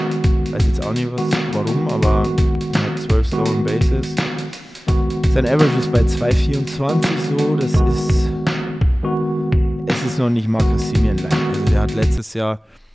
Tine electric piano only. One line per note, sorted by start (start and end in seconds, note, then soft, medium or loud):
0.00 1.05 D#3 medium
0.00 1.05 G#3 medium
0.00 1.05 B3 medium
0.00 1.06 F#4 loud
1.17 1.63 D#3 medium
1.17 1.63 G#3 medium
1.17 1.64 B3 medium
1.17 1.64 F#4 loud
1.67 2.00 D#3 medium
1.67 2.01 G#3 medium
1.67 2.01 B3 medium
1.67 2.01 F#4 medium
2.03 3.04 D#3 medium
2.03 3.04 G#3 medium
2.03 3.04 B3 medium
2.03 3.05 F#4 loud
3.32 4.45 D#3 medium
3.32 4.45 G#3 medium
3.32 4.46 B3 medium
3.32 4.46 F#4 loud
4.87 5.55 D#3 medium
4.87 5.55 G#3 medium
4.87 5.55 B3 medium
4.87 5.55 F#4 loud
5.59 6.76 D#3 medium
5.59 6.76 G#3 medium
5.59 6.77 B3 medium
5.59 6.77 F#4 loud
6.88 7.35 D#3 medium
6.88 7.35 G#3 medium
6.88 7.35 B3 medium
6.88 7.35 F#4 loud
7.38 7.72 D#3 medium
7.38 7.72 G#3 medium
7.38 7.72 B3 medium
7.38 7.73 F#4 medium
7.75 8.75 D#3 medium
7.75 8.75 G#3 medium
7.75 8.76 B3 medium
7.75 8.76 F#4 loud
9.03 10.16 D#3 medium
9.03 10.17 G#3 medium
9.03 10.17 B3 medium
9.03 10.17 F#4 loud
10.58 11.26 D#3 medium
10.58 11.26 G#3 medium
10.58 11.27 B3 medium
10.58 11.27 F#4 loud
11.30 12.18 D#3 medium
11.30 12.18 G#3 medium
11.30 12.18 B3 medium
11.30 12.18 F#4 loud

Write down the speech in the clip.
Weiß jetzt auch nicht was, warum, aber er hat 12 Stolen Bases. Sein Average ist bei 2,24 so. Das ist es ist noch nicht Marcus Simeon-like. Also der hat letztes Jahr